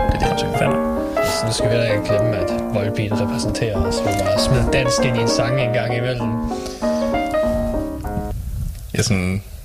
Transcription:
Already playing: C5 G#5
0.04 F1
0.23 A#4 G5
0.34 G#3 A#3 D4
0.54 G#4 F5
0.65 D#2 G4 C#5
0.96 G3 C#4 D#4
1.17 G#4 E5
1.28 C2
1.58 G#3 A#3 C4 E4 D#5
1.62 G#4
1.88 F2 C5
1.92 D#4
2.09 G4 D#5
2.19 F3 G#3 D#4
2.39 F4 D5
2.49 A#1
2.80 G#3 A#3 D4
3.11 D#2 G3
3.42 G3 C#4 D#4
3.74 A#1 G4
3.85 A#4
3.97 C#5
4.04 G3 C#4 D#4 F5
4.26 D#5
4.36 A#1 C#5
4.56 F4
4.66 G3 C#4 D#4 A#4
4.85 C#5
4.98 A#1 C5
5.18 A#4
5.27 G3 C#4 D#4 C#5
5.47 D5
5.59 G#2 D#5
5.89 G#3 C4 F#4
6.20 D#2
6.50 G#3 C4 F#4
6.82 D#2 D#5
7.02 C#5
7.12 G3 C#4 D#4 F5
7.34 D#5
7.43 A#1
7.73 G3 C#4 D#4
8.04 G#2

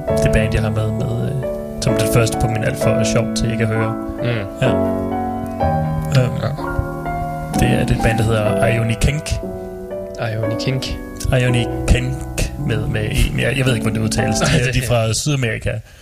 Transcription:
Already playing: B3 D4
0.08 D2 A4 C#5 E5
0.99 F#3
1.43 D5
1.88 C#4 E4 A4 C#5 E5
2.33 F#5
2.81 A2 B4 C#5 E5
3.75 C#4 E4 G5 B5
3.81 C#6 E6
4.18 D5
4.64 F#2 F#3 A#3 C#4 G#4 A#4 C#5 E5
5.12 F#5
5.60 D#2 C#5 D#5 G5
6.58 C#4 F4 F5 A#5
6.64 C#6 F6
7.06 F5
7.53 C2 E3 A#3 C4 D4 F#5
7.99 G5
8.46 G2 G4 B4 E5
9.43 F#3
9.91 D5
10.43 B3 D4 C#5
11.47 B1 E4 F#4 B4
12.59 D3
13.66 A3 C#4
14.18 G4 C5 E5 G5

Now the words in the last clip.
det band, jeg har med, med øh, som det første på min alt for sjovt til ikke at høre. Mm. Ja. Um, Ja. det, er, det er et band, der hedder Ioni Kink. Ioni Kink. Ioni Kink med, med E. Jeg, jeg ved ikke, hvordan det udtales. De, er, de er fra Sydamerika.